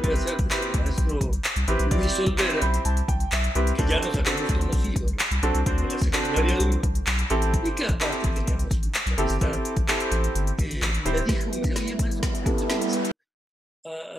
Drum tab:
HH |xxxxxxxxxxxxxxxx|xxxxxxxxxxxxxxxx|xxxxxxxxxxxxxxxx|xxxxxxxxxxxxxxxx|
CP |----x-------x---|----x-------x---|----x-------x---|----x-------x---|
SD |----------------|----------------|----------------|----------------|
BD |o--o--o-o-o-----|o--o------o-----|o--o--o-o-o-----|o--o------o-----|

HH |xxxxxxxxxxxxxxxx|xxxxxxxxxxxxxxxx|xxxxxxxxxxxxxxxx|
CP |----x-------x---|----x-------x---|----------------|
SD |----------------|----------------|o---o---o---o---|
BD |o--o--o-o-o-----|o--o------o-----|o--o--o-o-o-----|